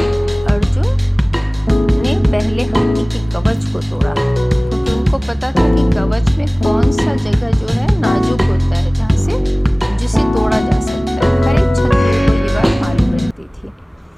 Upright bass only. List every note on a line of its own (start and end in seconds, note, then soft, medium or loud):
0.00 0.60 F1 loud
0.63 1.34 F#1 medium
1.34 2.01 G#1 medium
2.04 2.71 F#1 medium
2.76 3.42 A1 medium
3.46 4.12 G#1 medium
4.16 4.83 B1 medium
4.87 5.54 C#2 medium
5.58 6.24 A1 loud
6.28 6.95 F#1 medium
6.99 7.66 G#1 medium
7.70 8.36 A1 medium
8.40 9.07 F1 medium
9.10 9.77 F#1 loud
9.81 10.48 A1 medium
10.52 11.19 C#2 medium
11.22 11.89 F1 loud
11.93 12.59 F#1 loud
12.64 13.30 G#1 medium